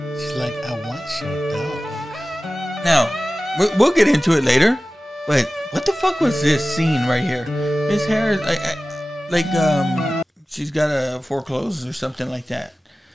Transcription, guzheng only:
0.00 1.19 D3 soft
0.00 0.34 E4 soft
0.00 0.66 A4 soft
1.21 3.05 D3 soft
2.43 4.29 F#3 medium
6.20 7.45 D3 soft
7.46 9.34 D3 medium
9.98 10.23 E3 soft

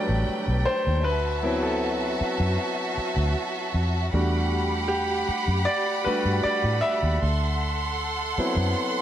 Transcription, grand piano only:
0.00 0.24 F#3 soft
0.00 1.07 G3 soft
0.00 1.07 A3 medium
0.00 1.07 D4 soft
0.00 1.01 E4 medium
0.00 1.07 G4 medium
0.00 0.69 D5 loud
0.66 1.06 C5 medium
1.04 1.64 B4 medium
1.43 1.94 F#3 medium
1.43 1.95 B3 soft
1.43 1.95 C4 soft
1.43 1.95 E4 medium
1.63 2.74 A4 medium
4.13 4.64 G3 soft
4.13 4.65 A3 soft
4.13 4.65 D4 soft
4.13 4.65 F#4 medium
4.88 5.69 G4 medium
5.65 6.06 D5 loud
6.04 6.41 G3 soft
6.04 6.41 A3 soft
6.04 6.41 D4 soft
6.04 6.41 F#4 medium
6.04 6.45 B4 medium
6.43 6.52 D5 medium
6.81 9.01 E5 loud
8.38 9.01 F#3 soft
8.38 9.01 B3 soft
8.38 9.01 C4 soft
8.38 9.01 E4 medium

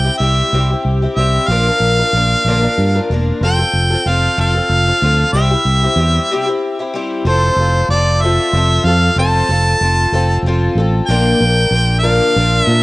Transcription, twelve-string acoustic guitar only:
0.05 0.21 C4 soft
0.05 0.21 E4 soft
0.05 0.20 G4 soft
0.20 0.52 G3 medium
0.20 0.53 C4 medium
0.20 0.53 E4 medium
0.20 0.54 G4 medium
0.53 0.69 C3 medium
0.53 0.69 G3 medium
0.53 0.70 C4 medium
0.53 0.70 E4 medium
0.53 0.70 G4 medium
0.71 1.03 C4 soft
0.71 1.02 E4 soft
0.71 1.01 G4 medium
1.02 1.17 C4 soft
1.02 1.18 E4 soft
1.02 1.18 G4 soft
1.18 1.50 G3 medium
1.18 1.50 C4 medium
1.18 1.50 E4 medium
1.18 1.51 G4 medium
1.50 1.66 A#2 medium
1.50 1.66 D3 medium
1.50 1.66 F3 medium
1.50 1.66 A#3 medium
1.50 1.66 D4 medium
1.50 1.67 A#4 medium
1.68 2.00 F3 soft
1.68 1.99 A#3 soft
1.68 1.99 D4 medium
1.68 1.98 A#4 soft
1.99 2.13 F3 soft
1.99 2.14 A#3 soft
1.99 2.15 D4 soft
1.99 2.14 A#4 soft
2.15 2.46 F3 medium
2.15 2.46 A#3 medium
2.15 2.47 D4 medium
2.15 2.47 A#4 medium
2.48 2.63 A#2 medium
2.48 2.63 D3 medium
2.48 2.63 F3 medium
2.48 2.63 A#3 medium
2.48 2.63 D4 medium
2.48 2.62 A#4 medium
2.63 2.96 F3 soft
2.63 2.96 A#3 medium
2.63 2.95 D4 medium
2.63 2.94 A#4 medium
2.95 3.10 F3 soft
2.95 3.10 A#3 soft
2.95 3.11 D4 soft
2.95 3.10 A#4 medium
3.11 3.41 F3 medium
3.11 3.42 A#3 medium
3.11 3.43 D4 medium
3.11 3.44 A#4 medium
3.43 3.58 F3 medium
3.43 3.58 C4 medium
3.43 3.59 F4 medium
3.43 3.57 A4 medium
3.59 3.92 C4 soft
3.59 3.91 F4 medium
3.59 3.89 A4 medium
3.90 4.07 C4 soft
3.90 4.07 F4 soft
3.90 4.06 A4 medium
4.07 4.36 F3 medium
4.07 4.37 C4 medium
4.07 4.37 F4 medium
4.07 4.38 A4 medium
4.37 4.54 F3 medium
4.37 4.54 C4 medium
4.37 4.54 F4 medium
4.37 4.53 A4 medium
4.55 4.88 C4 soft
4.55 4.86 F4 soft
4.55 4.85 A4 medium
4.87 5.03 C4 soft
4.87 5.03 F4 soft
4.87 5.02 A4 soft
5.03 5.35 F3 medium
5.03 5.34 C4 medium
5.03 5.35 F4 medium
5.03 5.36 A4 medium
5.35 5.50 C3 medium
5.35 5.51 G3 medium
5.35 5.51 C4 medium
5.35 5.51 E4 medium
5.35 5.50 G4 medium
5.51 5.84 C4 soft
5.51 5.83 E4 medium
5.51 5.82 G4 medium
5.83 5.99 C4 soft
5.83 5.99 E4 soft
5.83 5.98 G4 medium
5.99 6.30 G3 medium
5.99 6.31 C4 medium
5.99 6.32 E4 medium
5.99 6.32 G4 medium
6.31 6.47 C3 medium
6.31 6.47 G3 medium
6.31 6.47 C4 medium
6.31 6.47 E4 medium
6.31 6.45 G4 medium
6.46 6.79 C4 medium
6.46 6.79 E4 medium
6.46 6.78 G4 medium
6.79 6.94 C4 soft
6.79 6.95 E4 medium
6.79 6.95 G4 medium
6.94 7.25 G3 medium
6.94 7.25 C4 medium
6.94 7.27 E4 medium
6.94 7.27 G4 medium
7.25 7.58 F3 medium
7.25 7.58 C4 medium
7.25 7.58 F4 medium
7.25 7.58 A4 medium
7.59 7.90 C4 soft
7.59 7.91 F4 soft
7.59 7.91 A4 medium
7.90 8.22 F3 medium
7.90 8.23 C4 medium
7.90 8.23 F4 medium
7.90 8.23 A4 medium
8.24 8.53 F3 medium
8.24 8.54 C4 medium
8.24 8.55 F4 medium
8.24 8.55 A4 medium
8.54 8.86 F3 medium
8.54 8.87 C4 medium
8.54 8.87 F4 medium
8.54 8.86 A4 medium
8.87 9.17 C4 soft
8.87 9.18 F4 soft
8.87 9.18 A4 medium
9.18 9.49 F3 medium
9.18 9.50 C4 medium
9.18 9.50 F4 medium
9.18 9.48 A4 medium
9.50 9.81 C4 soft
9.50 9.82 F4 soft
9.50 9.81 A4 medium
9.82 10.13 F3 medium
9.82 10.14 C4 medium
9.82 10.13 F4 medium
9.82 10.12 A4 medium
10.13 10.45 F3 medium
10.13 10.46 C4 medium
10.13 10.45 F4 medium
10.13 10.45 A4 medium
10.46 10.77 F3 medium
10.46 10.78 C4 medium
10.46 10.78 F4 medium
10.46 10.77 A4 medium
10.78 11.10 C4 medium
10.78 11.10 F4 medium
10.78 11.09 A4 medium
11.09 11.41 A#2 medium
11.09 11.41 D3 medium
11.09 11.41 F3 medium
11.09 11.41 A#3 medium
11.09 11.40 D4 medium
11.09 11.40 A#4 medium
11.41 11.71 F3 soft
11.41 11.72 A#3 soft
11.41 11.73 D4 soft
11.41 11.72 A#4 medium
11.72 12.03 F3 medium
11.72 12.03 A#3 medium
11.72 12.03 D4 medium
11.72 12.02 A#4 medium
12.03 12.37 A#2 medium
12.03 12.36 D3 medium
12.03 12.35 F3 medium
12.03 12.36 A#3 medium
12.03 12.36 D4 medium
12.03 12.36 A#4 medium
12.36 12.68 F3 medium
12.36 12.69 A#3 medium
12.36 12.68 D4 medium
12.36 12.67 A#4 medium
12.68 12.83 F3 soft
12.68 12.83 A#3 soft
12.68 12.83 D4 soft
12.68 12.83 A#4 soft

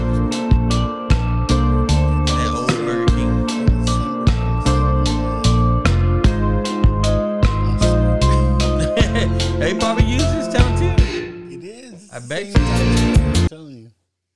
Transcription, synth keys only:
0.00 1.25 A#3 medium
0.00 1.26 D4 medium
0.00 1.26 A4 medium
0.00 1.26 C5 medium
1.49 2.83 A#3 medium
1.49 2.84 D4 medium
1.49 2.84 A4 medium
1.49 2.84 C5 medium
3.07 4.41 A#3 medium
3.07 4.42 D4 medium
3.07 4.42 A4 medium
3.07 4.42 C5 medium
4.65 5.99 A#3 medium
4.65 6.00 D4 medium
4.65 6.00 A4 medium
4.65 6.01 C5 medium
6.23 7.58 G#3 medium
6.23 7.58 D#4 medium
6.23 7.58 F4 medium
6.23 7.59 C5 medium
7.81 9.00 G#3 medium
7.81 9.01 D#4 medium
7.81 9.00 F4 medium
7.81 9.00 C5 medium
8.99 10.34 A3 medium
8.99 10.34 E4 medium
8.99 10.35 F4 medium
8.99 10.35 C5 medium
12.55 13.47 A#3 medium
12.55 13.47 D4 medium
12.55 13.47 A4 medium
12.55 13.47 C5 medium

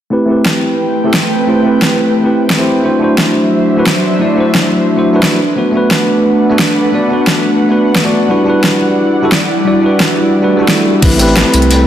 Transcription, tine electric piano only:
0.10 0.25 A3 medium
0.10 0.26 C4 medium
0.10 0.27 E4 medium
0.10 0.27 G4 medium
0.10 0.27 B4 medium
0.26 1.02 A3 medium
0.26 1.03 C4 medium
0.26 1.03 E4 medium
0.30 1.04 G4 medium
0.30 1.05 B4 medium
1.04 1.14 A3 medium
1.04 1.15 C4 medium
1.04 1.15 E4 medium
1.04 1.15 G4 medium
1.04 1.16 A4 medium
1.47 1.61 A3 medium
1.47 1.63 C4 medium
1.47 1.63 E4 medium
1.47 1.63 G4 medium
1.47 1.64 C5 medium
1.62 2.21 A3 medium
1.62 2.22 C4 medium
1.62 2.23 E4 medium
1.66 2.23 G4 medium
1.66 2.24 B4 medium
2.23 2.56 A3 medium
2.23 2.56 C4 medium
2.23 2.57 E4 medium
2.23 2.57 G4 medium
2.23 2.57 B4 medium
2.57 2.82 A3 medium
2.57 2.82 C4 medium
2.57 2.82 E4 medium
2.57 2.83 G4 medium
2.57 2.83 C5 loud
2.83 2.97 A3 medium
2.83 2.99 D4 medium
2.83 2.99 E4 medium
2.83 3.00 F#4 medium
2.83 3.00 C5 medium
2.99 3.75 A3 medium
2.99 3.75 D4 medium
2.99 3.76 E4 medium
3.03 3.77 F#4 medium
3.03 3.77 C5 medium
3.77 3.87 A3 medium
3.77 3.87 D4 medium
3.77 3.88 E4 medium
3.77 3.88 F#4 medium
3.77 3.88 B4 loud
4.19 4.34 A3 medium
4.19 4.35 D4 medium
4.19 4.36 E4 medium
4.19 4.36 F#4 medium
4.19 4.36 D5 medium
4.35 4.94 A3 medium
4.35 4.95 D4 medium
4.35 4.95 E4 medium
4.39 4.96 F#4 medium
4.39 4.97 C5 medium
4.96 5.12 A3 medium
4.96 5.12 D4 medium
4.96 5.13 E4 medium
4.96 5.13 F#4 medium
4.96 5.13 C5 medium
5.13 5.38 A3 medium
5.13 5.39 D4 medium
5.13 5.39 E4 medium
5.13 5.39 F#4 medium
5.13 5.40 B4 medium
5.56 5.70 A3 medium
5.56 5.72 B3 medium
5.56 5.72 D4 medium
5.56 5.72 F#4 medium
5.56 5.73 B4 medium
5.71 6.47 A3 medium
5.71 6.48 B3 medium
5.71 6.49 D4 medium
5.76 6.50 F#4 medium
5.76 6.50 B4 medium
6.50 6.60 A3 medium
6.50 6.60 B3 medium
6.50 6.60 D4 medium
6.50 6.61 F#4 medium
6.50 6.61 A4 loud
6.92 7.06 A3 medium
6.92 7.08 B3 medium
6.92 7.08 D4 medium
6.92 7.09 F#4 medium
6.92 7.09 D5 medium
7.08 7.67 A3 medium
7.08 7.67 B3 medium
7.08 7.68 D4 medium
7.12 7.69 F#4 medium
7.12 7.70 B4 medium
7.69 8.02 A3 medium
7.69 8.02 B3 medium
7.69 8.02 D4 medium
7.69 8.03 F#4 medium
7.69 8.03 B4 medium
8.03 8.27 A3 medium
8.03 8.27 B3 medium
8.03 8.28 D4 medium
8.03 8.28 F#4 medium
8.03 8.28 D5 loud
8.28 8.43 G3 medium
8.28 8.44 D4 medium
8.28 8.45 E4 medium
8.28 8.45 F#4 medium
8.28 8.45 B4 medium
8.44 9.20 G3 medium
8.44 9.21 D4 medium
8.44 9.22 E4 medium
8.48 9.22 F#4 medium
8.48 9.23 B4 medium
9.22 9.32 G3 medium
9.22 9.33 D4 medium
9.22 9.33 E4 medium
9.22 9.33 F#4 medium
9.22 9.34 A4 loud
9.65 9.79 G3 medium
9.65 9.81 D4 medium
9.65 9.81 E4 medium
9.65 9.81 F#4 medium
9.65 9.82 D5 medium
9.80 10.39 G3 medium
9.80 10.40 D4 medium
9.80 10.41 E4 medium
9.85 10.41 F#4 medium
9.85 10.42 B4 medium
10.41 10.56 G3 medium
10.41 10.57 D4 medium
10.41 10.58 E4 medium
10.41 10.59 F#4 medium
10.41 10.59 B4 medium
10.57 10.99 G3 medium
10.57 11.00 D4 medium
10.57 11.01 E4 medium
10.61 11.01 F#4 medium
10.61 11.02 A4 loud
11.01 11.16 A3 medium
11.01 11.17 C4 medium
11.01 11.17 E4 medium
11.01 11.18 G4 medium
11.01 11.18 B4 loud
11.17 11.86 A3 medium
11.17 11.86 C4 medium
11.17 11.86 E4 medium
11.21 11.86 G4 medium
11.21 11.86 B4 loud

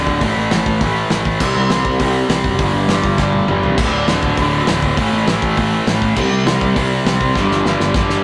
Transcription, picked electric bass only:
0.07 0.18 D1 medium
0.21 0.33 A1 medium
0.37 0.48 A1 loud
0.52 0.63 A1 medium
0.66 0.77 A1 medium
0.81 1.04 A1 medium
1.11 1.22 A1 loud
1.25 1.37 A1 medium
1.40 1.52 C2 medium
1.55 1.67 C2 loud
1.70 1.82 C2 medium
1.85 1.96 C2 medium
2.00 2.22 C2 medium
2.29 2.41 C2 medium
2.44 2.56 F#1 medium
2.59 2.70 G1 medium
2.74 2.85 G1 medium
2.89 3.00 G1 medium
3.04 3.15 G1 medium
3.18 3.41 G1 medium
3.48 3.59 G1 medium
3.63 3.74 C2 medium
3.78 3.89 D1 medium
3.92 4.04 D1 medium
4.08 4.19 D1 loud
4.23 4.34 D1 medium
4.38 4.60 D1 medium
4.69 4.80 D1 medium
4.82 4.94 D1 medium
4.98 5.09 A1 medium
5.13 5.24 A1 medium
5.28 5.39 A1 medium
5.42 5.54 A1 medium
5.57 5.80 A1 medium
5.87 5.98 A1 medium
6.02 6.13 A1 medium
6.17 6.28 C2 medium
6.31 6.42 C2 loud
6.46 6.57 C2 medium
6.61 6.73 C2 medium
6.76 6.99 C2 medium
7.05 7.17 C2 medium
7.21 7.32 C2 medium
7.36 7.47 G1 medium
7.50 7.61 G1 loud
7.64 7.76 G1 loud
7.80 7.91 G1 medium
7.94 8.17 G1 medium

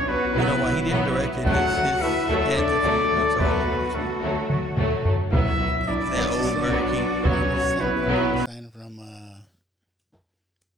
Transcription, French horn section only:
0.07 1.16 B3 medium
1.45 1.97 F#4 medium
2.02 2.57 E4 medium
2.56 3.39 D4 medium
3.38 3.93 B3 medium
3.93 4.48 A3 soft
5.32 5.83 E4 medium
5.87 7.25 D4 medium
7.25 7.79 C#4 medium
7.80 8.46 B3 medium

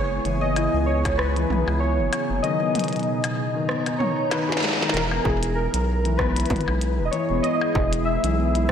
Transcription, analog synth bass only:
0.00 0.20 F#1 loud
0.25 0.69 F#1 loud
0.74 1.46 C#2 medium
1.50 1.64 B1 medium
1.68 2.00 C#2 loud
1.99 2.10 F#1 medium
2.30 2.41 F#1 medium
4.94 5.20 E1 loud
5.25 5.69 E1 loud
5.74 6.46 B1 loud
6.50 6.64 G#1 loud
6.68 7.00 B1 medium
6.99 7.10 E1 medium
7.30 7.41 E1 medium
7.75 8.19 E1 loud
8.24 8.71 B1 medium

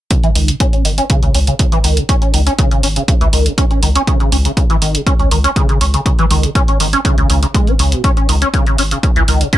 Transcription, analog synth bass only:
0.35 0.51 C#2 medium
0.85 1.01 G#1 medium
1.23 1.30 C#2 medium
1.35 1.50 C#2 medium
1.84 2.00 C#2 medium
2.34 2.49 C#2 loud
2.83 2.99 G#1 medium
3.21 3.28 C#2 medium
3.33 3.49 C#2 medium
3.83 3.98 C#2 medium
4.32 4.48 C#2 loud
4.82 4.97 G#1 medium
5.19 5.27 C#2 medium
5.31 5.47 C#2 medium
5.81 5.97 C#2 loud
6.30 6.46 C#2 loud
6.80 6.96 G#1 medium
7.18 7.25 C#2 medium
7.30 7.45 C#2 medium
7.79 7.95 C#2 medium
8.29 8.45 C#2 loud
8.79 8.94 G#1 medium
9.16 9.24 C#2 medium
9.28 9.44 C#2 medium

